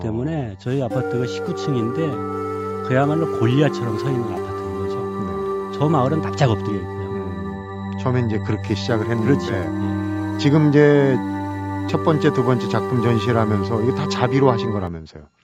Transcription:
0.10 14.87 G2 medium
0.10 14.87 G3 medium
0.90 9.59 D4 soft
0.90 1.00 C5 soft
0.98 1.51 A#4 medium
1.49 2.14 G4 medium
2.13 3.05 A4 medium
3.03 3.53 G4 medium
3.51 4.39 F4 medium
4.37 7.50 G4 medium
8.89 9.65 F4 medium
9.63 10.46 D#4 medium
10.45 11.91 D4 medium
11.89 14.87 G4 medium
14.06 14.87 G4 soft

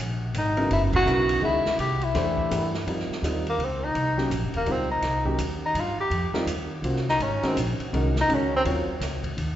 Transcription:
0.00 0.33 A#1 medium
0.34 0.69 G#1 medium
0.34 hi-hat pedal medium
0.34 ride medium
0.38 0.70 D#4 medium
0.57 1.04 C#3 medium
0.57 1.04 F#3 medium
0.57 1.04 B3 medium
0.57 1.04 E4 medium
0.57 1.04 A#4 medium
0.57 ride soft
0.71 1.05 F#1 medium
0.71 0.83 E4 medium
0.71 ride medium
0.93 1.40 F#4 loud
0.93 kick medium
0.93 crash medium
1.06 1.41 B1 medium
1.06 1.41 C#3 medium
1.06 1.41 F#3 medium
1.06 1.41 B3 medium
1.06 1.41 E4 medium
1.06 1.41 A#4 medium
1.06 hi-hat pedal medium
1.29 ride medium
1.41 1.63 C#2 medium
1.41 1.62 D#3 medium
1.41 1.63 G#3 medium
1.41 1.62 C#4 medium
1.41 1.77 E4 medium
1.41 1.63 F#4 medium
1.41 1.63 G#4 medium
1.65 muted upright bass stroke soft
1.65 snare medium
1.78 2.13 C2 medium
1.78 2.06 G4 medium
1.78 ride medium
2.01 2.75 E4 medium
2.01 ride soft
2.14 2.50 E2 medium
2.14 2.49 E3 medium
2.14 2.49 A3 medium
2.14 2.49 D4 medium
2.14 2.49 G4 medium
2.14 2.50 C5 medium
2.14 snare soft
2.14 ride medium
2.38 kick medium
2.50 2.86 G2 medium
2.50 2.71 E3 medium
2.50 2.71 A3 medium
2.50 2.71 D4 medium
2.50 2.71 G4 medium
2.50 2.71 A#4 medium
2.50 hi-hat pedal medium
2.50 ride medium
2.74 snare soft
2.87 3.08 F2 medium
2.87 3.22 G3 medium
2.87 3.22 C4 medium
2.87 3.22 D#4 medium
2.87 3.22 F4 medium
2.87 3.22 A#4 medium
2.87 ride medium
2.99 snare soft
3.09 muted upright bass stroke soft
3.09 snare soft
3.22 3.57 D#2 medium
3.22 3.44 G3 medium
3.22 3.44 C4 medium
3.22 3.44 D#4 medium
3.22 3.44 F4 medium
3.22 3.44 A#4 medium
3.22 hi-hat pedal soft
3.22 ride medium
3.47 3.66 A#3 medium
3.47 ride soft
3.58 3.93 C#2 medium
3.58 ride medium
3.65 3.86 C4 medium
3.84 4.19 D#4 loud
3.95 4.30 C2 medium
3.95 ride medium
4.17 4.29 F#3 medium
4.17 4.30 A#3 medium
4.17 4.30 C#4 medium
4.17 4.30 D#4 medium
4.17 4.30 G4 medium
4.17 snare soft
4.30 4.45 A#1 medium
4.30 hi-hat pedal medium
4.30 ride medium
4.43 4.54 F1 soft
4.54 4.66 D#1 medium
4.54 4.73 A#3 medium
4.54 ride soft
4.66 5.01 C#2 medium
4.66 4.87 G3 medium
4.66 4.87 C4 medium
4.66 4.88 D#4 soft
4.66 4.88 F4 medium
4.66 4.88 A#4 medium
4.66 ride medium
4.72 4.91 C4 medium
4.91 5.24 D#4 medium
5.02 5.38 C2 medium
5.02 snare soft
5.02 ride medium
5.25 5.37 F#3 medium
5.25 5.37 A#3 medium
5.25 5.37 C#4 medium
5.25 5.38 D#4 medium
5.25 5.38 G4 medium
5.25 kick medium
5.38 5.74 D#2 medium
5.38 hi-hat pedal medium
5.38 ride medium
5.66 5.81 D#4 medium
5.74 5.96 G2 medium
5.74 ride medium
5.80 6.00 F4 medium
5.97 6.33 G4 medium
5.97 muted upright bass stroke soft
6.10 6.32 F2 medium
6.10 ride medium
6.33 6.46 G3 medium
6.33 6.46 C4 medium
6.33 6.46 D#4 medium
6.33 6.46 F4 medium
6.33 6.46 A#4 medium
6.33 muted upright bass stroke soft
6.33 snare medium
6.45 6.82 D#2 medium
6.45 hi-hat pedal medium
6.45 ride medium
6.82 7.18 C2 medium
6.82 7.04 A#3 medium
6.82 7.05 C#4 medium
6.82 7.05 F4 soft
6.82 7.05 F#4 medium
6.82 7.05 C5 medium
6.82 ride medium
6.96 snare soft
7.08 7.24 D#4 loud
7.08 snare soft
7.19 7.41 G#1 medium
7.19 7.48 C#4 medium
7.19 ride medium
7.43 7.55 D#3 medium
7.43 7.55 G#3 medium
7.43 7.58 C4 medium
7.43 7.55 C#4 medium
7.43 7.55 F#4 medium
7.43 7.55 A#4 medium
7.43 muted upright bass stroke soft
7.43 snare soft
7.43 ride soft
7.56 7.77 A#1 medium
7.56 hi-hat pedal medium
7.56 ride medium
7.79 muted upright bass stroke soft
7.79 ride soft
7.93 8.28 C2 medium
7.93 8.13 D#3 medium
7.93 8.13 G#3 medium
7.93 8.13 C#4 medium
7.93 8.13 F#4 medium
7.93 8.14 A#4 medium
7.93 ride medium
8.16 snare medium
8.21 8.36 D#4 loud
8.29 8.64 C#2 medium
8.29 8.63 D#3 medium
8.29 8.63 G#3 medium
8.29 8.64 C#4 medium
8.29 8.63 F#4 medium
8.29 8.64 A#4 medium
8.29 ride medium
8.35 8.54 C#4 medium
8.57 8.63 C4 loud
8.65 8.86 D#2 medium
8.65 8.85 F#3 medium
8.65 8.85 C4 medium
8.65 8.85 F4 medium
8.65 8.86 A#4 medium
8.65 8.86 C#5 medium
8.65 ride medium
8.87 muted upright bass stroke soft
9.00 9.35 C#2 medium
9.00 snare soft
9.00 hi-hat pedal medium
9.00 ride medium
9.24 kick medium
9.24 ride soft
9.37 9.55 D#2 medium
9.37 ride medium

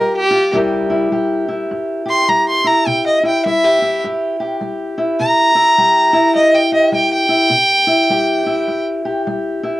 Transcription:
0.00 0.49 G3 medium
0.00 0.29 F4 medium
0.00 0.51 G4 medium
0.00 0.15 A#4 medium
0.16 0.53 G4 loud
0.31 0.51 F4 medium
0.53 1.07 C3 medium
0.53 1.11 G3 medium
0.53 0.89 E4 medium
0.53 1.12 G4 medium
0.53 2.89 A#4 medium
0.90 1.48 E4 medium
1.12 1.65 G3 medium
1.12 2.05 G4 medium
1.48 2.64 E4 medium
1.71 2.24 G2 medium
2.05 3.46 G4 medium
2.05 2.30 C6 medium
2.28 2.82 G3 medium
2.28 2.47 A#5 medium
2.49 2.69 C6 medium
2.64 3.23 E4 medium
2.64 2.89 A#5 medium
2.86 3.40 C3 medium
2.86 3.06 G5 medium
3.06 3.25 D#5 medium
3.23 3.46 E4 medium
3.23 3.45 G5 medium
3.46 3.99 G3 medium
3.46 3.64 E4 medium
3.46 4.01 E5 loud
3.64 4.39 G4 soft
3.82 4.97 E4 medium
4.04 4.57 G2 medium
4.40 5.78 G4 medium
4.61 5.14 G3 medium
4.98 5.55 E4 medium
5.20 5.73 C3 medium
5.20 6.32 A#5 loud
5.55 6.13 E4 medium
5.78 6.31 G3 medium
5.78 6.72 G4 medium
6.13 7.28 E4 medium
6.35 6.89 G2 medium
6.35 6.56 D#5 loud
6.55 6.73 G5 loud
6.72 8.10 G4 medium
6.72 6.93 D#5 medium
6.92 7.46 G3 medium
6.92 7.12 G5 medium
7.13 8.83 G5 loud
7.29 7.49 E4 medium
7.50 8.04 C3 medium
7.87 8.45 E4 medium
8.10 8.63 G3 medium
8.10 9.04 G4 medium
8.46 9.62 E4 medium
8.68 9.21 G2 medium
9.05 9.80 G4 medium
9.27 9.80 G3 medium
9.63 9.80 E4 medium

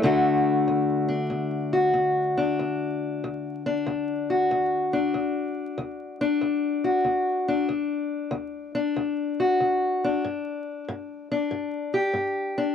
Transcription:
0.02 0.62 D2 medium
0.02 5.14 D3 medium
0.02 3.54 A3 medium
0.02 1.08 D4 medium
0.02 1.73 F#4 medium
0.68 1.27 D2 medium
1.08 2.37 D4 medium
1.30 1.90 D2 medium
1.73 4.30 F#4 medium
1.94 2.54 D2 medium
2.37 3.66 D4 medium
2.59 3.18 D2 medium
3.24 3.83 D2 medium
3.66 4.93 D4 medium
3.86 4.46 D2 medium
4.30 6.84 F#4 soft
4.51 5.10 D2 medium
4.93 6.21 D4 medium
5.14 5.73 D2 medium
5.78 6.37 D2 medium
6.21 7.48 D4 medium
6.41 7.01 D2 medium
6.84 7.67 F#4 soft
7.05 7.64 D2 medium
7.48 8.74 D4 medium
7.69 8.28 D2 medium
8.31 8.91 D2 medium
8.75 10.04 D4 medium
8.96 9.56 D2 medium
9.40 10.22 F#4 soft
9.60 10.20 D2 medium
10.04 11.31 D4 medium
10.24 10.84 G2 medium
10.88 11.48 G2 medium
11.31 12.57 D4 medium
11.51 12.11 G2 medium
11.94 12.75 G4 medium
12.13 12.74 G2 medium
12.58 12.75 D4 medium

